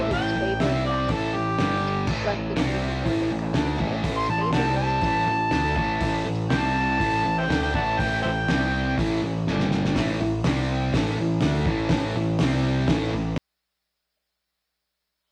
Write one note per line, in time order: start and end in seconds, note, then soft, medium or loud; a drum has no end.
0.00 0.10 A1 medium
0.00 0.11 E3 loud
0.00 0.12 A3 loud
0.00 0.13 E5 loud
0.11 0.34 A1 medium
0.11 0.35 A2 medium
0.11 0.36 E3 loud
0.11 0.36 A3 loud
0.11 0.65 G5 loud
0.11 kick loud
0.11 open hi-hat medium
0.36 0.59 A1 medium
0.36 0.57 A2 medium
0.36 0.57 E3 medium
0.60 1.07 C2 medium
0.60 1.09 C3 loud
0.60 1.10 G3 loud
0.60 1.10 C4 loud
0.60 0.85 E5 medium
0.60 snare loud
0.60 open hi-hat medium
0.86 1.10 D5 medium
1.08 1.32 A1 medium
1.08 1.34 A2 loud
1.08 1.34 E3 loud
1.08 1.35 A3 loud
1.08 1.36 A4 loud
1.08 kick loud
1.08 open hi-hat medium
1.34 1.58 A1 medium
1.34 1.55 A2 medium
1.34 1.55 E3 medium
1.34 2.06 G4 loud
1.59 2.05 G1 medium
1.59 2.08 G2 medium
1.59 2.08 D3 medium
1.59 2.08 G3 medium
1.59 snare loud
1.59 open hi-hat medium
2.07 2.31 A1 medium
2.07 2.32 A2 medium
2.07 2.33 E3 loud
2.07 2.33 A3 loud
2.07 kick loud
2.07 crash loud
2.33 2.56 A1 medium
2.33 2.56 A2 medium
2.33 2.53 E3 medium
2.56 3.03 C2 loud
2.56 3.04 C3 medium
2.56 3.05 G3 loud
2.56 3.06 C4 loud
2.56 snare loud
2.56 open hi-hat medium
3.04 3.28 A1 medium
3.04 3.29 A2 loud
3.04 3.30 E3 loud
3.04 3.30 A3 loud
3.04 kick loud
3.04 open hi-hat medium
3.31 3.54 A1 medium
3.31 3.51 A2 medium
3.31 3.51 E3 medium
3.54 3.78 D2 medium
3.54 3.78 D3 medium
3.54 3.79 A3 medium
3.54 3.80 D4 loud
3.54 snare loud
3.54 open hi-hat medium
3.78 4.02 A1 medium
3.78 4.02 A2 medium
3.78 4.02 E3 loud
3.78 4.03 A3 loud
3.78 kick loud
4.03 4.27 A1 loud
4.03 4.28 A2 medium
4.03 4.28 E3 loud
4.03 4.28 A3 loud
4.03 kick loud
4.03 open hi-hat medium
4.17 4.28 C6 loud
4.28 4.51 A1 medium
4.28 4.49 A2 medium
4.28 4.49 E3 medium
4.28 4.45 A5 loud
4.43 4.53 C6 loud
4.52 4.98 C2 loud
4.52 5.02 C3 medium
4.52 5.02 G3 loud
4.52 5.03 C4 loud
4.52 4.60 D5 medium
4.52 4.61 F#5 medium
4.52 4.76 A5 medium
4.52 snare loud
4.52 open hi-hat medium
4.76 6.21 A5 loud
5.01 5.25 A1 medium
5.01 5.27 A2 loud
5.01 5.27 E3 loud
5.01 5.28 A3 loud
5.01 kick loud
5.01 open hi-hat medium
5.26 5.50 A1 medium
5.26 5.47 A2 medium
5.26 5.48 E3 medium
5.51 5.74 D2 loud
5.51 5.76 D3 medium
5.51 5.76 A3 medium
5.51 5.77 D4 loud
5.51 snare loud
5.51 open hi-hat medium
5.76 5.99 A1 medium
5.76 6.00 A2 medium
5.76 6.01 E3 loud
5.76 6.01 A3 loud
5.76 kick loud
6.00 6.24 A1 loud
6.00 6.24 A2 medium
6.00 6.25 E3 medium
6.00 6.26 A3 loud
6.00 kick loud
6.00 open hi-hat medium
6.25 6.48 A1 medium
6.25 6.46 A2 medium
6.25 6.46 E3 medium
6.49 6.97 C2 loud
6.49 6.98 C3 medium
6.49 6.99 G3 loud
6.49 7.00 C4 loud
6.49 6.61 G5 loud
6.49 snare loud
6.49 open hi-hat medium
6.60 7.33 A5 loud
6.98 7.23 A1 loud
6.98 7.23 A2 loud
6.98 7.23 E3 loud
6.98 7.24 A3 loud
6.98 kick loud
6.98 open hi-hat medium
7.24 7.47 A1 medium
7.24 7.44 A2 medium
7.24 7.44 E3 medium
7.38 7.46 C5 medium
7.38 7.44 E5 medium
7.38 7.62 G5 loud
7.48 7.72 D2 medium
7.48 7.72 D3 medium
7.48 7.73 A3 medium
7.48 7.73 D4 loud
7.48 snare loud
7.48 open hi-hat medium
7.63 7.73 G5 loud
7.74 7.97 A1 medium
7.74 7.97 A2 medium
7.74 7.98 E3 loud
7.74 7.98 A3 loud
7.74 7.82 D5 medium
7.74 7.83 F#5 medium
7.74 8.01 A5 medium
7.74 kick loud
7.99 8.21 A1 loud
7.99 8.22 A2 loud
7.99 8.23 E3 loud
7.99 8.24 A3 loud
7.99 8.22 G5 loud
7.99 kick loud
7.99 open hi-hat medium
8.22 8.46 A1 medium
8.22 8.43 A2 medium
8.22 8.43 E3 medium
8.22 8.29 C5 medium
8.22 8.30 E5 medium
8.22 8.94 G5 loud
8.48 8.94 C2 loud
8.48 8.97 C3 loud
8.48 8.98 G3 loud
8.48 8.98 C4 loud
8.48 snare loud
8.48 open hi-hat medium
8.98 9.20 A1 loud
8.98 9.21 A2 loud
8.98 9.22 E3 loud
8.98 9.22 A3 loud
8.98 kick loud
8.98 open hi-hat medium
9.23 9.45 A1 medium
9.23 9.42 A2 medium
9.23 9.42 E3 medium
9.47 9.92 G1 loud
9.47 9.95 G2 loud
9.47 9.95 D3 medium
9.47 9.96 G3 loud
9.47 snare medium
9.59 snare medium
9.71 snare medium
9.85 snare loud
9.95 10.18 A1 medium
9.95 10.19 A2 loud
9.95 10.19 E3 loud
9.95 10.20 A3 loud
9.95 kick loud
9.95 snare loud
9.95 open hi-hat medium
10.20 10.43 A1 medium
10.20 10.40 A2 medium
10.20 10.40 E3 medium
10.44 10.90 C2 loud
10.44 10.93 C3 loud
10.44 10.93 G3 loud
10.44 10.93 C4 loud
10.44 snare loud
10.44 open hi-hat medium
10.93 11.16 A1 loud
10.93 11.17 A2 medium
10.93 11.17 E3 loud
10.93 11.18 A3 loud
10.93 kick loud
10.93 snare loud
10.93 open hi-hat medium
11.19 11.41 A1 medium
11.19 11.38 A2 medium
11.19 11.38 E3 medium
11.41 11.65 D2 loud
11.41 11.66 D3 medium
11.41 11.66 A3 medium
11.41 11.67 D4 medium
11.41 snare loud
11.41 open hi-hat medium
11.66 11.89 A1 loud
11.66 11.89 A2 loud
11.66 11.91 E3 loud
11.66 11.91 A3 loud
11.66 kick loud
11.89 12.13 A1 loud
11.89 12.14 A2 medium
11.89 12.15 E3 loud
11.89 12.15 A3 loud
11.89 kick loud
11.89 snare loud
11.89 open hi-hat medium
12.16 12.38 A1 medium
12.16 12.35 A2 medium
12.16 12.35 E3 medium
12.39 12.85 C2 loud
12.39 12.88 C3 loud
12.39 12.89 G3 loud
12.39 12.89 C4 loud
12.39 snare loud
12.39 open hi-hat medium
12.88 13.11 A1 loud
12.88 13.12 A2 loud
12.88 13.12 E3 loud
12.88 13.13 A3 loud
12.88 kick loud
12.88 snare loud
12.88 open hi-hat medium
13.13 13.36 A1 medium
13.13 13.33 A2 medium
13.13 13.33 E3 medium